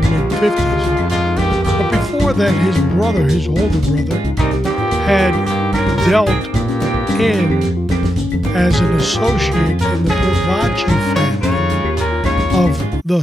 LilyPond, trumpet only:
\new Staff \with { instrumentName = "Trumpet" } { \time 4/4 \key bes \dorian \tempo 4 = 110 des'8 f'4. f'8 g'8 g'8 f'8 | des'2 r2 | ees'8 g'4. g'8 bes'8 bes'8 aes'8 | g'2 r2 |
aes'8. g'8. aes'8 bes'8 aes'4. | bes'8 des''8 des''4 bes'8 des''4 r8 | }